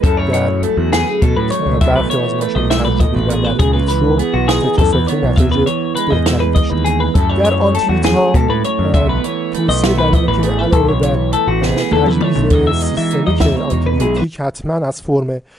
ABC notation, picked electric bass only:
X:1
M:6/8
L:1/16
Q:3/8=67
K:E
V:1 name="Picked electric bass" clef=bass
F,,4- F,, E,,2 z B,, A,, z C,, | B,,,2 z3 B,,,4 A,,,3 | C,,4- C,, B,,,2 z F,, E,, z B,,, | E,,2 z3 E,,4 D,,3 |
F,,4- F,, E,,2 z B,, A,, z F,, | B,,,2 z3 B,,,4 A,,,3 | B,,,4- B,,, A,,,2 z D,, E,, z B,,, | E,,3 E,2 E,,2 z E,,2 B,,,2 |]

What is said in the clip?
در برخی آزمایشات تجربی و در in vitro تتراساکلین نتایج بهتری داشته. در آنتریت ها توصیه بر اینه که علاوه بر تجویز سیستمیک آنتیبیوتیک حتما از فرم